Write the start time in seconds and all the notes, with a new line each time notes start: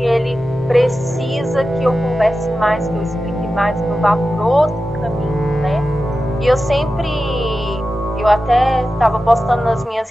Already playing: A1 A2 C3
1.41 E3
2.57 F3
3.72 E3
4.87 D3
6.02 C3
8.89 C3